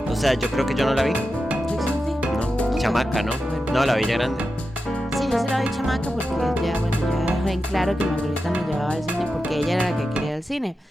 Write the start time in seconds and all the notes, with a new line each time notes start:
Already playing: D4
0.06 A1, high bongo, low bongo, high conga, low timbale, maracas
0.16 G#3 B3 D4
0.25 high bongo, high conga, maracas
0.43 high bongo, high conga, high timbale, claves, maracas
0.52 G3 B3 C4 D4
0.61 high conga, maracas
0.79 A3, high bongo, high conga, high timbale, low timbale, maracas
0.97 E2 G3 A3 B3 C4 D4, high bongo, high conga, high timbale, maracas
1.15 high bongo, high conga, low conga, high timbale, claves, maracas
1.33 G3 B3 C4 D4 E4, high bongo, high conga, low conga, maracas
1.51 D2, high bongo, low bongo, high conga, high timbale, low timbale, claves, maracas
1.69 high bongo, high conga, maracas
1.78 G3 B3 C4 C#4 D4
1.87 D4, high bongo, high conga, high timbale, maracas
2.06 high conga, maracas
2.23 F3 C4 E4, high bongo, high conga, high timbale, low timbale, claves, maracas
2.41 G1 B3, high bongo, high conga, maracas
2.59 A3 B3 F4, high bongo, high conga, high timbale, maracas
2.77 B1, low bongo, high conga, claves, maracas
2.95 C2, low bongo, high conga, low timbale, maracas
3.04 A3 B3 F4
3.13 low bongo, high conga, low timbale, maracas
3.31 high bongo, high timbale, maracas
3.40 E3 B3 D4
3.50 high conga, maracas
3.67 E3 B3 D4, high bongo, high conga, high timbale, low timbale, maracas
3.85 C2 C4, high bongo, high conga, high timbale, maracas
4.03 high bongo, high conga, low conga, high timbale, maracas
4.12 E3 B3 D4
4.22 high bongo, high conga, low conga, maracas
4.40 A1, high bongo, low bongo, high conga, high timbale, low timbale, maracas
4.58 high bongo, high conga, maracas
4.76 high bongo, high conga, high timbale, maracas
4.85 G3 A#3 C#4
4.94 high conga, maracas
5.12 G3 A#3 C#4, high bongo, high conga, high timbale, low timbale, maracas
5.30 A2 A#3, high bongo, high conga, maracas
5.48 high bongo, high conga, high timbale, maracas
5.58 G3 A#3 C#4
5.66 E2, high bongo, high conga, high timbale, maracas
5.84 D2 A3, high bongo, low bongo, high conga, low timbale, maracas
6.02 A#3, high bongo, high conga, maracas
6.20 C4, high bongo, high conga, high timbale, maracas
6.30 F3 G3 C4 E4
6.38 B3, high conga, maracas
6.56 F3 G3 A3 C4 E4, high bongo, high conga, high timbale, low timbale, maracas
6.74 A1, high bongo, high conga, high timbale, maracas
6.92 high bongo, high conga, low conga, high timbale, maracas
7.01 F3 G3 C4 E4
7.10 high bongo, high conga, maracas
7.28 C2, high bongo, low bongo, high conga, high timbale, low timbale, maracas
7.46 high bongo, high conga, maracas
7.64 high bongo, high conga, high timbale, maracas
7.73 D#3 A#3 D4
7.82 high conga, maracas
8.00 D#3 A#3 D4, high bongo, high conga, high timbale, low timbale, maracas
8.18 F2, high bongo, high conga, maracas
8.36 high bongo, high conga, high timbale, maracas
8.45 G3 A3 D#4
8.54 B1, high bongo, high conga, high timbale, maracas
8.72 A#1 D4, high bongo, low bongo, high conga, low timbale, maracas
8.90 D#4, high bongo, high conga, maracas
9.08 F4, high bongo, high conga, high timbale, claves, maracas
9.17 A3 C4 D4
9.26 E4, high conga, maracas
9.44 A3 C4 D4, high bongo, high conga, high timbale, low timbale, maracas
9.62 A#2, high bongo, high conga, high timbale, maracas
9.80 high bongo, high conga, low conga, high timbale, claves, maracas
9.89 A3 C4 D4
9.98 high bongo, high conga, low conga, maracas
10.16 D2, high bongo, low bongo, high conga, high timbale, low timbale, claves, maracas